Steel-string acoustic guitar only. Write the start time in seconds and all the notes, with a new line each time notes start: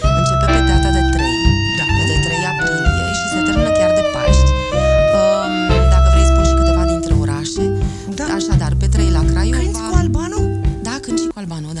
0.03 C3
0.48 E4
0.75 G3
1.45 C3
1.90 G4
2.16 D3
2.59 E3
2.86 F3
3.31 D#4
3.56 A3
4.28 C3
4.73 F4
4.98 A3
5.44 D#4
5.70 C3
6.14 E4
6.41 G3
7.11 C3
7.57 G4
7.82 G3
8.27 E4
8.53 C3
8.97 E4
9.22 G3
9.92 C3
10.36 G4
10.63 G3
11.10 E4